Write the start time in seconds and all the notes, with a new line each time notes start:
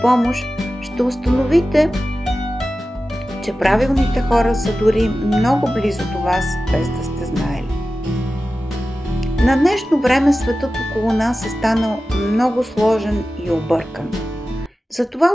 Already playing: G2 G3 B3 D4 G4 E5
0.24 G1 D5, closed hi-hat
0.41 D5
0.58 G3 B3 D4 G4, snare, closed hi-hat
0.91 G3 B3 D4 G4, closed hi-hat
1.26 G1 G2 D3 G3 B3 D4 G4, kick, closed hi-hat
1.60 closed hi-hat
1.92 G1 G3 B3 D4 G4 D5, snare, closed hi-hat
2.25 G3 B3 D4 G4 F#5, kick, closed hi-hat
2.60 G2 E5, snare
2.78 snare
2.95 G1
3.10 D5, snare
3.27 F#1 G3 B3 D4 G4, snare
3.63 E1 G3 B3 D4 G4, snare
3.80 snare
3.95 E1 E2 B2 E3 G3 E4 F#5, kick, crash
4.31 G5, ride
4.64 E1 E3 G3 E4 F#4 E5, snare, ride
4.98 E3 G3 E4 F#4 F#5, kick, ride
5.32 B1 E3 G3 E4 F#4 F#5, ride
5.66 E5, ride
5.99 E3 G3 E4 G5, snare, ride
6.33 E1 G3 E4 F#4 A5, ride
6.37 E3
6.67 E1 E2 B2 E3 G3 E4 F#4 B5, kick, ride
7.02 ride
7.35 E1 E3 G3 E4 F#4, snare, ride
7.69 E3 G3 E4 F#4, kick, ride
8.03 B1 E3 G3 E4, ride
8.07 F#4
8.38 ride
8.71 E3 G3 E4 F#4, snare, ride
9.04 E1 E3 G3 E4 F#4, ride
9.38 D2 D3 A3 D4 E4 A5, kick, ride
9.72 B5, ride
10.05 D2 D3 A3 D4 E4 G5, snare, ride
10.38 A3 D4 E4 A5, kick, ride
10.74 A1 D3 A3 D4 E4 A5, ride
11.08 G5, ride
11.42 D3 A3 D4 E4 B5, snare, ride
11.75 D2 A3 D4 E4 C6, ride
12.09 D2 D3 A3 D4 E4 D6, kick, ride
12.43 ride
12.77 D2 D3 A3 D4, snare, ride
12.81 E4
13.11 A3 D4 E4, kick, ride
13.45 A1 D3 A3 D4, ride
13.49 E4
13.79 G1, ride
14.12 F#1 D3 A3 D4 E4, snare, ride
14.46 E1 A3 D4 E4, ride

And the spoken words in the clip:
помощ, ще установите, че правилните хора са дори много близо до вас, без да сте знаели. На днешно време светът около нас е станал много сложен и объркан. Затова